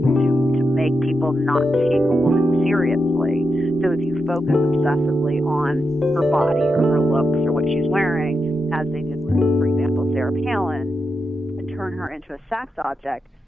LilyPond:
\new Staff \with { instrumentName = "Tine electric piano" } { \time 6/8 \key g \major \tempo 4. = 53 << { r2 <a' d''>16 <fis' b'>16 <d' g'>16 <b e'>16~ | <b e'>16 r2 r8. | r2 <fis' c''>16 <a' d''>16 <b' e''>16 <a' d''>16~ | <a' d''>16 r2 r8. |
r2. | } \\ { <c b d' e' fis' g'>2. | <e b d' fis' g'>2. | <d c' e' fis' a'>2. | <ees bes d' f' g' a'>2. |
<g, b d' fis' a'>2. | } >> }